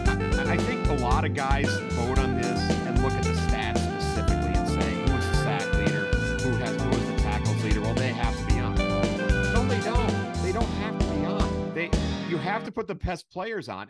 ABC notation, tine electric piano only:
X:1
M:4/4
L:1/16
Q:1/4=114
K:Gmix
V:1 name="Tine electric piano"
[F,G,B,DG]2 [F,G,B,DF] [F,G,B,DG]8 z4 z | [E,G,B,DG]2 [E,G,B,DG] [E,G,B,DG]8 z4 z | [F,A,CDA]2 [F,A,CDA] [F,A,CDA]8 z3 [E,A,B,^CG]2- | [E,A,B,^CG]2 [E,A,B,CA] [E,A,B,CG]8 z4 z |
[F,G,B,DG]2 [F,G,B,DG] [F,G,B,DG]8 z4 z | [E,G,B,DG]2 z [E,G,B,DG]2 z [EB]2 z2 [_E,G,_B,_DG]2 z4 |]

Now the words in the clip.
I, I think a lot of guys vote on this and look at the stats specifically and say who is the sack leader, who has who is the tackles leader. Well, they have to be on. But no, they don't. They don't have to be on. They you have to put the best players on.